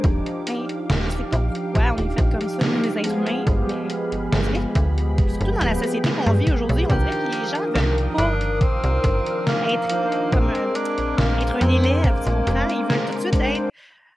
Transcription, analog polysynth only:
\new Staff \with { instrumentName = "Analog polysynth" } { \time 4/4 \key c \minor \tempo 4 = 70 <f d' ees' g'>2.~ <f d' ees' g'>8 <f aes b aes'>8 | <f aes b g'>2~ <f aes b g'>8 <f aes b b'>4. | <ees f d' bes'>2.~ <ees f d' bes'>8 <f d' ees' c''>8 | <aes c' d' bes'>2.~ <aes c' d' bes'>8 <aes c' d' c''>8 | }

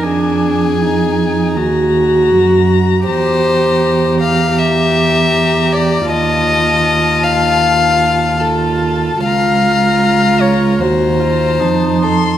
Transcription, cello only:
\new Staff \with { instrumentName = "Cello" } { \clef bass \time 4/4 \key f \phrygian \tempo 4 = 78 f,2 ees,4 ges,4 | e,1 | ees,1 | des,2 ees,4 f,4 | }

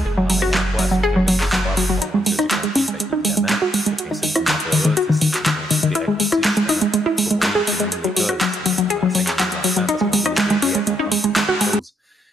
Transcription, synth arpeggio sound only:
\new Staff \with { instrumentName = "Synth arpeggio sound" } { \clef bass \time 4/4 \key fis \mixolydian \tempo 4 = 122 r16 fis16 fis16 fis'16 fis16 r16 fis16 fis16 gis'16 fis16 fis16 r16 fis16 r16 fis16 fis16 | dis'16 gis16 gis16 dis'16 gis16 gis16 cis'16 gis16 gis16 dis'16 gis16 gis16 gis16 fis'16 gis16 gis16 | r16 dis16 dis16 e'16 dis16 r16 dis16 dis16 fis'16 dis16 dis16 r16 dis16 r16 dis16 dis16 | e'16 gis16 gis16 e'16 gis16 gis16 dis'16 gis16 gis16 e'16 gis16 gis16 gis16 gis'16 gis16 gis16 |
r16 fis16 fis16 fis'16 fis16 r16 fis16 fis16 gis'16 fis16 fis16 r16 fis16 r16 fis16 fis16 | dis'16 gis16 gis16 dis'16 gis16 gis16 cis'16 gis16 gis16 dis'16 gis16 gis16 gis16 fis'16 gis16 gis16 | }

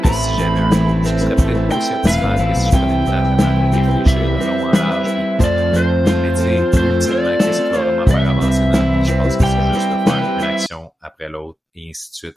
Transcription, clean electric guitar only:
\new Staff \with { instrumentName = "Clean electric guitar" } { \time 4/4 \key c \major \tempo 4 = 90 a,8 c'8 e'8 c'8 a8 c'8 b'8 e'8 | c8 c'8 e'8 c'8 g8 c'8 b'8 e'8 | f8 c'8 f'8 c'8 a8 c'8 a'8 f'8 | c8 c'8 e'8 c'8 g8 c'8 b'8 e'8 | }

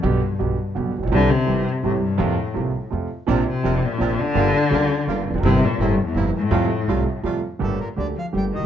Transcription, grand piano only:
\new Staff \with { instrumentName = "Grand piano" } { \clef bass \time 3/4 \key f \mixolydian \tempo 4 = 166 <b,, b, d g b g'>8 r8 <b,, b, d g b g'>8 r8 <b,, b, d g b g'>8 r32 a,,32 bes,,32 b,,32 | <c, c e g c' g'>8 r8 <g,, g, e g c' g'>8 r8 <c, c e g c' g'>8 r8 | <f, c f bes f'>8 r8 <c, c f bes f'>8 r8 <f, c f a f'>8 r8 | <bes,, bes, c f bes d'>8 r8 <f,, f, c f bes d'>8 r8 <bes,, bes, c f bes d'>8 r8 |
<g,, g, d g bes f'>8 r8 <d, d g bes f'>8 r8 <g,, g, d g bes f'>8 r32 e,32 f,32 ges,32 | <g,, g, c g bes e'>8 r8 <g,, g, c g bes e'>8 r8 <g,, g, c g bes e'>8 r8 | <f, c f g a f'>8 r8 <c, c g a f'>8 r8 <f, c f g a f'>8 r8 | \key g \minor <g,, g, d a bes g'>8 r8 <d, d a bes g'>8 r8 <g,, g, d a bes g'>8 r32 c,32 cis,32 r32 | }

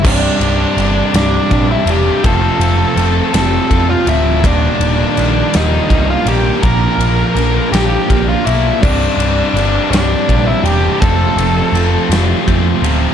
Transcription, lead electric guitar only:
\new Staff \with { instrumentName = "Lead electric guitar" } { \time 6/8 \key f \major \tempo 4. = 55 <d' d''>4. <d' d''>8. <e' e''>16 <g' g''>8 | <a' a''>4. <a' a''>8. <f' f''>16 <e' e''>8 | <d' d''>4. <ees' ees''>8. <f' f''>16 <g' g''>8 | <bes' bes''>4. <g' g''>8. <f' f''>16 <e' e''>8 |
<d' d''>4. <d' d''>8. <e' e''>16 <g' g''>8 | <a' a''>4. r4. | }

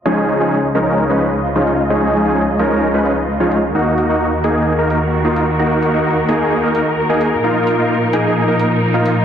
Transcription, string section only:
\new Staff \with { instrumentName = "String section" } { \clef bass \time 4/4 \key des \mixolydian \tempo 4 = 130 << { ees''1~ | ees''1 | bes'1~ | bes'1~ |
bes'1 | } \\ { <des, des f'>1~ | <des, des f'>1 | <ees, ees ges'>1~ | <ees, ees ges'>1 |
<bes, f ees'>1 | } >> }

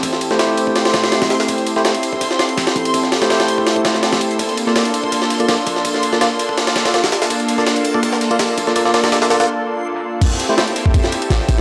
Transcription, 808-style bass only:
\new Staff \with { instrumentName = "808-style bass" } { \clef bass \time 4/4 \key a \phrygian \tempo 4 = 165 a,,4. r4 e,,8. a,,16 r8 | r2. a,,16 r16 a,,8~ | a,,4. r4 e,,8. a,,16 r8 | r2. bes,,16 r16 bes,,8~ |
bes,,4. r4 f,,8. bes,,16 r8 | r2. bes,,16 r16 bes,,8~ | bes,,4. r2 r8 | r2. a,,16 r16 a,,8 | }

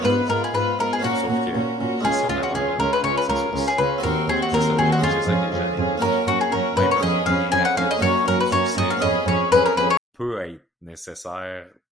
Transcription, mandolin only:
\new Staff \with { instrumentName = "Mandolin" } { \time 4/4 \key fis \major \tempo 4 = 120 ces''8 ais'16 aes'16 ces''8 ais'16 aes'16 fis'2 | gis'8 eis'16 fis'16 gis'8 ais'16 b'16 cis''16 b'16 ais'8. gis'16 b'8 | ais'8 gis'16 ges'16 ais'8 gis'16 ges'16 eis'2 | ais'8 fis'16 gis'16 ais'8 b'16 cis''16 dis''8 eis''8 gis''16 fis''16 eis''16 dis''16 |
cis''8 ais'16 b'16 cis''8 dis''16 eis''16 dis''8 cis''8 b'16 ais'16 b'16 cis''16 | }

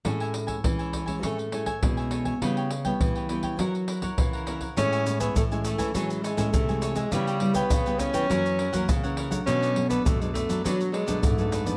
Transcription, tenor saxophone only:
\new Staff \with { instrumentName = "Tenor saxophone" } { \time 4/4 \key a \major \tempo 4 = 102 r1 | r1 | cis'8. b16 a16 gis16 a8 fis8 gis8 a8. gis16 | g8. b8. cis'2 r8 |
cis'8. b16 a16 gis16 a8 fis8 gis8 a8. b16 | }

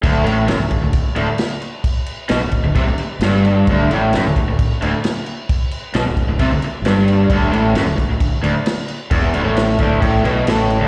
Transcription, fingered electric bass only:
\new Staff \with { instrumentName = "Fingered electric bass" } { \clef bass \time 4/4 \key d \mixolydian \tempo 4 = 132 d,,8 a,,8 fis,,16 d,,16 d,,16 d,,8 r16 d,,16 r4 r16 | r4 b,,16 d,,8 d,,16 c,16 d,,16 r8 g,,4 | d,,8 a,,8 fis,,16 d,,16 d,,16 d,,8 r16 d,,16 r4 r16 | r4 b,,16 d,,8 d,,16 c,16 d,,16 r8 g,,4 |
d,,8 a,,8 fis,,16 d,,16 d,,16 d,,8 r16 d,,16 r4 r16 | e,,8 d,,16 a,,8. d,,8 a,,8 b,,8 a,,8. d,,16 | }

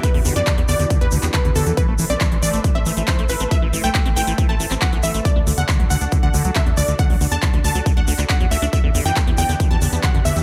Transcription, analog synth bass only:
\new Staff \with { instrumentName = "Analog synth bass" } { \clef bass \time 4/4 \key e \minor \tempo 4 = 138 r16 e,16 e,16 fis,16 r16 e,16 e,16 e,16 r16 e,16 d,16 e,16 r16 e,16 e,16 e,16 | r16 a,,16 a,,16 b,,16 r16 a,,16 a,,16 a,,16 r16 a,,16 a,,16 a,,16 r16 b,,16 a,,16 a,,16 | r16 a,,16 a,,16 b,,16 r16 a,,16 a,,16 a,,16 r16 a,,16 a,,16 a,,16 r16 b,,16 a,,16 a,,16 | r16 d,16 d,16 e,16 r16 d,16 d,16 d,16 r16 d,16 d,16 d,16 r16 e,16 d,16 d,16 |
r16 d,16 d,16 e,16 r16 d,16 d,16 d,16 r16 d,16 d,16 d,16 r16 e,16 d,16 d,16 | r16 e,16 e,16 fis,16 r16 e,16 e,16 e,16 r16 e,16 e,16 e,16 r16 fis,16 e,16 e,16 | }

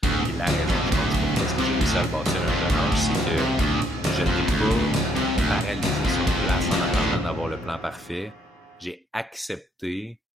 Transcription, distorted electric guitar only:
\new Staff \with { instrumentName = "Distorted electric guitar" } { \clef bass \time 4/4 \key d \minor \tempo 4 = 135 d,8 r8 d,8 f,8 d,4 d,8 c8 | d,8 r8 d,8 f,8 d,4 d,8 c8 | d,8 r8 d,8 f,8 d,4 d,8 c8 | d,8 r8 d,8 f,8 f,4. <d, a, d>8 |
r1 | }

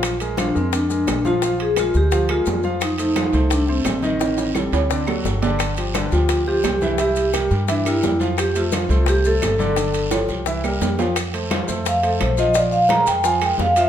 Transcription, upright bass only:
\new Staff \with { instrumentName = "Upright bass" } { \clef bass \time 4/4 \key bes \major \tempo 4 = 172 bes,,4. f,4. bes,,4~ | bes,,4. d,4. f,4~ | f,4. c,4. a,,4~ | a,,4. d,4. g,,4~ |
g,,4. d,4. c,4~ | c,4. g,4. f,4~ | f,4. c,4. g,,4~ | g,,4. c,4. f,4~ |
f,4. f,4. bes,,4~ | bes,,4. f,4. f,4 | }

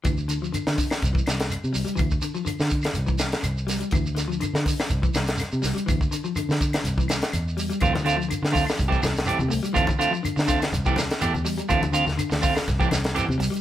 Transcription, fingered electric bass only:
\new Staff \with { instrumentName = "Fingered electric bass" } { \clef bass \time 4/4 \key c \mixolydian \tempo 4 = 123 d,4~ d,16 d8 r16 c,8 c,8. c16 c,16 r16 | d,8 r8. d8. c,4 c,4 | d,4~ d,16 d8 r16 c,8 c,8. c16 c,16 r16 | d,8 r8. d8. c,4 e,4 |
d,4~ d,16 d8 r16 c,8 c,8. c16 c,16 r16 | d,8 r8. d8. c,4 e,4 | d,4~ d,16 d,8 r16 c,8 c,8. c16 c,16 r16 | }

